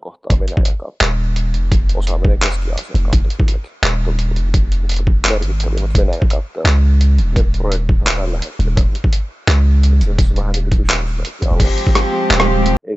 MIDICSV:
0, 0, Header, 1, 5, 480
1, 0, Start_track
1, 0, Key_signature, -4, "minor"
1, 0, Tempo, 352941
1, 413, Time_signature, 4, 2, 24, 8
1, 17366, End_track
2, 0, Start_track
2, 0, Title_t, "Cello section"
2, 0, Program_c, 0, 48
2, 15774, Note_on_c, 0, 67, 85
2, 15776, Note_on_c, 0, 53, 77
2, 15777, Note_on_c, 0, 60, 73
2, 17366, Note_off_c, 0, 53, 0
2, 17366, Note_off_c, 0, 60, 0
2, 17366, Note_off_c, 0, 67, 0
2, 17366, End_track
3, 0, Start_track
3, 0, Title_t, "Synth texture"
3, 0, Program_c, 1, 99
3, 15780, Note_on_c, 1, 56, 88
3, 17366, Note_off_c, 1, 56, 0
3, 17366, End_track
4, 0, Start_track
4, 0, Title_t, "808-style bass"
4, 0, Program_c, 2, 38
4, 410, Note_on_c, 2, 29, 102
4, 526, Note_off_c, 2, 29, 0
4, 1370, Note_on_c, 2, 27, 87
4, 2090, Note_on_c, 2, 29, 89
4, 2111, Note_off_c, 2, 27, 0
4, 3757, Note_off_c, 2, 29, 0
4, 4005, Note_on_c, 2, 29, 83
4, 4231, Note_off_c, 2, 29, 0
4, 4256, Note_on_c, 2, 29, 101
4, 4369, Note_off_c, 2, 29, 0
4, 5205, Note_on_c, 2, 27, 90
4, 5932, Note_on_c, 2, 29, 94
4, 5953, Note_off_c, 2, 27, 0
4, 7362, Note_on_c, 2, 32, 79
4, 7383, Note_off_c, 2, 29, 0
4, 8073, Note_off_c, 2, 32, 0
4, 8090, Note_on_c, 2, 27, 103
4, 8207, Note_off_c, 2, 27, 0
4, 9040, Note_on_c, 2, 37, 85
4, 9767, Note_on_c, 2, 27, 91
4, 9787, Note_off_c, 2, 37, 0
4, 11435, Note_off_c, 2, 27, 0
4, 11688, Note_on_c, 2, 27, 84
4, 11912, Note_off_c, 2, 27, 0
4, 11928, Note_on_c, 2, 27, 99
4, 12046, Note_off_c, 2, 27, 0
4, 12886, Note_on_c, 2, 37, 88
4, 13606, Note_on_c, 2, 27, 91
4, 13626, Note_off_c, 2, 37, 0
4, 15275, Note_off_c, 2, 27, 0
4, 15656, Note_on_c, 2, 27, 79
4, 15763, Note_off_c, 2, 27, 0
4, 15772, Note_on_c, 2, 29, 97
4, 15888, Note_off_c, 2, 29, 0
4, 16731, Note_on_c, 2, 27, 87
4, 17366, Note_off_c, 2, 27, 0
4, 17366, End_track
5, 0, Start_track
5, 0, Title_t, "Drums"
5, 411, Note_on_c, 9, 36, 114
5, 412, Note_on_c, 9, 42, 79
5, 547, Note_off_c, 9, 36, 0
5, 548, Note_off_c, 9, 42, 0
5, 649, Note_on_c, 9, 42, 38
5, 776, Note_on_c, 9, 36, 102
5, 785, Note_off_c, 9, 42, 0
5, 886, Note_on_c, 9, 42, 68
5, 912, Note_off_c, 9, 36, 0
5, 1022, Note_off_c, 9, 42, 0
5, 1370, Note_on_c, 9, 39, 106
5, 1370, Note_on_c, 9, 42, 75
5, 1506, Note_off_c, 9, 39, 0
5, 1506, Note_off_c, 9, 42, 0
5, 1852, Note_on_c, 9, 42, 64
5, 1988, Note_off_c, 9, 42, 0
5, 2095, Note_on_c, 9, 42, 36
5, 2231, Note_off_c, 9, 42, 0
5, 2334, Note_on_c, 9, 36, 114
5, 2335, Note_on_c, 9, 42, 78
5, 2470, Note_off_c, 9, 36, 0
5, 2471, Note_off_c, 9, 42, 0
5, 2575, Note_on_c, 9, 42, 38
5, 2711, Note_off_c, 9, 42, 0
5, 2815, Note_on_c, 9, 42, 68
5, 2951, Note_off_c, 9, 42, 0
5, 3054, Note_on_c, 9, 36, 106
5, 3190, Note_off_c, 9, 36, 0
5, 3295, Note_on_c, 9, 39, 112
5, 3295, Note_on_c, 9, 42, 76
5, 3431, Note_off_c, 9, 39, 0
5, 3431, Note_off_c, 9, 42, 0
5, 3775, Note_on_c, 9, 42, 66
5, 3911, Note_off_c, 9, 42, 0
5, 4014, Note_on_c, 9, 42, 37
5, 4150, Note_off_c, 9, 42, 0
5, 4253, Note_on_c, 9, 42, 77
5, 4254, Note_on_c, 9, 36, 121
5, 4389, Note_off_c, 9, 42, 0
5, 4390, Note_off_c, 9, 36, 0
5, 4492, Note_on_c, 9, 42, 37
5, 4618, Note_on_c, 9, 36, 105
5, 4628, Note_off_c, 9, 42, 0
5, 4733, Note_on_c, 9, 42, 67
5, 4754, Note_off_c, 9, 36, 0
5, 4869, Note_off_c, 9, 42, 0
5, 5213, Note_on_c, 9, 39, 112
5, 5213, Note_on_c, 9, 42, 72
5, 5349, Note_off_c, 9, 39, 0
5, 5349, Note_off_c, 9, 42, 0
5, 5695, Note_on_c, 9, 42, 64
5, 5831, Note_off_c, 9, 42, 0
5, 5934, Note_on_c, 9, 42, 38
5, 6070, Note_off_c, 9, 42, 0
5, 6174, Note_on_c, 9, 36, 117
5, 6174, Note_on_c, 9, 42, 71
5, 6310, Note_off_c, 9, 36, 0
5, 6310, Note_off_c, 9, 42, 0
5, 6417, Note_on_c, 9, 42, 35
5, 6553, Note_off_c, 9, 42, 0
5, 6655, Note_on_c, 9, 42, 60
5, 6686, Note_off_c, 9, 42, 0
5, 6686, Note_on_c, 9, 42, 51
5, 6719, Note_off_c, 9, 42, 0
5, 6719, Note_on_c, 9, 42, 43
5, 6751, Note_off_c, 9, 42, 0
5, 6751, Note_on_c, 9, 42, 36
5, 6887, Note_off_c, 9, 42, 0
5, 6895, Note_on_c, 9, 36, 104
5, 7031, Note_off_c, 9, 36, 0
5, 7137, Note_on_c, 9, 39, 108
5, 7137, Note_on_c, 9, 42, 72
5, 7273, Note_off_c, 9, 39, 0
5, 7273, Note_off_c, 9, 42, 0
5, 7377, Note_on_c, 9, 42, 36
5, 7513, Note_off_c, 9, 42, 0
5, 7616, Note_on_c, 9, 42, 62
5, 7752, Note_off_c, 9, 42, 0
5, 7855, Note_on_c, 9, 42, 36
5, 7991, Note_off_c, 9, 42, 0
5, 8093, Note_on_c, 9, 36, 111
5, 8094, Note_on_c, 9, 42, 73
5, 8229, Note_off_c, 9, 36, 0
5, 8230, Note_off_c, 9, 42, 0
5, 8333, Note_on_c, 9, 42, 34
5, 8457, Note_on_c, 9, 36, 101
5, 8469, Note_off_c, 9, 42, 0
5, 8572, Note_on_c, 9, 42, 63
5, 8593, Note_off_c, 9, 36, 0
5, 8708, Note_off_c, 9, 42, 0
5, 9051, Note_on_c, 9, 39, 111
5, 9051, Note_on_c, 9, 42, 68
5, 9187, Note_off_c, 9, 39, 0
5, 9187, Note_off_c, 9, 42, 0
5, 9531, Note_on_c, 9, 42, 58
5, 9667, Note_off_c, 9, 42, 0
5, 9771, Note_on_c, 9, 42, 34
5, 9907, Note_off_c, 9, 42, 0
5, 10011, Note_on_c, 9, 36, 115
5, 10013, Note_on_c, 9, 42, 70
5, 10147, Note_off_c, 9, 36, 0
5, 10149, Note_off_c, 9, 42, 0
5, 10255, Note_on_c, 9, 42, 33
5, 10391, Note_off_c, 9, 42, 0
5, 10495, Note_on_c, 9, 42, 64
5, 10631, Note_off_c, 9, 42, 0
5, 10731, Note_on_c, 9, 36, 93
5, 10867, Note_off_c, 9, 36, 0
5, 10973, Note_on_c, 9, 39, 106
5, 10973, Note_on_c, 9, 42, 70
5, 11109, Note_off_c, 9, 39, 0
5, 11109, Note_off_c, 9, 42, 0
5, 11453, Note_on_c, 9, 42, 59
5, 11589, Note_off_c, 9, 42, 0
5, 11694, Note_on_c, 9, 42, 33
5, 11830, Note_off_c, 9, 42, 0
5, 11931, Note_on_c, 9, 36, 109
5, 11932, Note_on_c, 9, 42, 71
5, 12067, Note_off_c, 9, 36, 0
5, 12068, Note_off_c, 9, 42, 0
5, 12173, Note_on_c, 9, 42, 34
5, 12295, Note_on_c, 9, 36, 98
5, 12309, Note_off_c, 9, 42, 0
5, 12412, Note_on_c, 9, 42, 68
5, 12431, Note_off_c, 9, 36, 0
5, 12548, Note_off_c, 9, 42, 0
5, 12892, Note_on_c, 9, 39, 106
5, 12892, Note_on_c, 9, 42, 74
5, 13028, Note_off_c, 9, 39, 0
5, 13028, Note_off_c, 9, 42, 0
5, 13374, Note_on_c, 9, 42, 59
5, 13510, Note_off_c, 9, 42, 0
5, 13615, Note_on_c, 9, 42, 37
5, 13751, Note_off_c, 9, 42, 0
5, 13851, Note_on_c, 9, 36, 114
5, 13854, Note_on_c, 9, 42, 75
5, 13987, Note_off_c, 9, 36, 0
5, 13990, Note_off_c, 9, 42, 0
5, 14093, Note_on_c, 9, 42, 35
5, 14229, Note_off_c, 9, 42, 0
5, 14335, Note_on_c, 9, 42, 68
5, 14471, Note_off_c, 9, 42, 0
5, 14573, Note_on_c, 9, 36, 94
5, 14576, Note_on_c, 9, 42, 37
5, 14709, Note_off_c, 9, 36, 0
5, 14712, Note_off_c, 9, 42, 0
5, 14819, Note_on_c, 9, 39, 112
5, 14819, Note_on_c, 9, 42, 76
5, 14955, Note_off_c, 9, 39, 0
5, 14955, Note_off_c, 9, 42, 0
5, 15297, Note_on_c, 9, 42, 66
5, 15433, Note_off_c, 9, 42, 0
5, 15532, Note_on_c, 9, 36, 56
5, 15537, Note_on_c, 9, 42, 35
5, 15668, Note_off_c, 9, 36, 0
5, 15673, Note_off_c, 9, 42, 0
5, 15774, Note_on_c, 9, 36, 113
5, 15776, Note_on_c, 9, 42, 79
5, 15776, Note_on_c, 9, 49, 73
5, 15910, Note_off_c, 9, 36, 0
5, 15912, Note_off_c, 9, 42, 0
5, 15912, Note_off_c, 9, 49, 0
5, 16016, Note_on_c, 9, 42, 39
5, 16139, Note_on_c, 9, 36, 104
5, 16152, Note_off_c, 9, 42, 0
5, 16257, Note_on_c, 9, 37, 57
5, 16257, Note_on_c, 9, 42, 71
5, 16275, Note_off_c, 9, 36, 0
5, 16393, Note_off_c, 9, 37, 0
5, 16393, Note_off_c, 9, 42, 0
5, 16736, Note_on_c, 9, 39, 112
5, 16736, Note_on_c, 9, 42, 77
5, 16861, Note_on_c, 9, 37, 77
5, 16872, Note_off_c, 9, 39, 0
5, 16872, Note_off_c, 9, 42, 0
5, 16997, Note_off_c, 9, 37, 0
5, 17215, Note_on_c, 9, 42, 65
5, 17351, Note_off_c, 9, 42, 0
5, 17366, End_track
0, 0, End_of_file